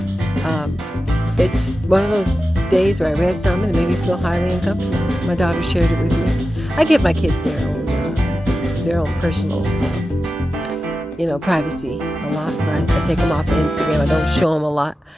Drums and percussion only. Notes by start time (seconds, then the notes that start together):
0.07 shekere
0.19 snare, closed hi-hat, claves, shekere
0.36 snare, shekere
0.49 closed hi-hat, claves, shekere
0.79 snare, closed hi-hat, shekere
1.08 kick, closed hi-hat, claves, shekere
1.25 snare
1.38 kick, snare, closed hi-hat, shekere
1.53 kick, snare, closed hi-hat, claves, shekere
1.67 closed hi-hat, shekere
1.96 open hi-hat, claves, shekere
2.13 snare, closed hi-hat, shekere
2.26 kick, closed hi-hat, shekere
2.42 shekere
2.55 kick, closed hi-hat, claves, shekere
2.72 snare, closed hi-hat, shekere
2.85 closed hi-hat, claves, shekere
3.15 closed hi-hat, shekere
3.31 closed hi-hat
3.44 kick, closed hi-hat, claves, shekere
3.73 kick, snare, closed hi-hat, shekere
3.89 snare, claves, shekere
4.03 closed hi-hat, shekere
4.20 snare
4.33 closed hi-hat, claves, shekere
4.49 snare, shekere
4.62 closed hi-hat, shekere
4.79 snare, shekere
4.92 closed hi-hat, claves, shekere
5.08 snare, shekere
5.21 closed hi-hat, claves, shekere
5.38 snare
5.50 closed hi-hat, shekere
5.80 kick, closed hi-hat, claves, shekere
6.10 kick, snare, closed hi-hat, shekere
6.26 kick, snare, closed hi-hat, claves, shekere
6.39 closed hi-hat, shekere
6.57 snare
6.69 open hi-hat, claves, shekere
6.85 closed hi-hat, shekere
6.98 kick, closed hi-hat, shekere
7.15 shekere
7.28 kick, closed hi-hat, claves, shekere
7.43 snare, closed hi-hat, shekere
7.56 closed hi-hat, claves, shekere
7.86 snare, closed hi-hat, shekere
8.04 closed hi-hat
8.16 kick, closed hi-hat, claves, shekere
8.46 kick, snare, closed hi-hat, shekere
8.61 snare, claves, shekere
8.74 closed hi-hat, shekere
9.05 closed hi-hat, claves, shekere
9.20 shekere
9.34 closed hi-hat, shekere
9.50 shekere
9.63 snare, closed hi-hat, claves, shekere
9.80 snare, shekere
9.93 closed hi-hat, claves, shekere
10.23 closed hi-hat, shekere
12.31 snare
12.47 snare
12.59 mid tom
12.75 floor tom
12.87 kick, snare, closed hi-hat, claves, shekere
13.05 snare
13.18 kick, closed hi-hat, shekere
13.33 closed hi-hat, claves, shekere
13.47 kick, closed hi-hat
13.76 closed hi-hat, claves, shekere
13.92 snare, closed hi-hat, shekere
14.06 closed hi-hat, shekere
14.36 snare, closed hi-hat, claves, shekere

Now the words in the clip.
um, it's one of those days where I read something and it made me feel highly uncomfortable. My daughter shared it with me. I give my kids their own, uh, their own personal, um, you know, privacy a lot. So I, I take them off of Instagram. I don't show them a lot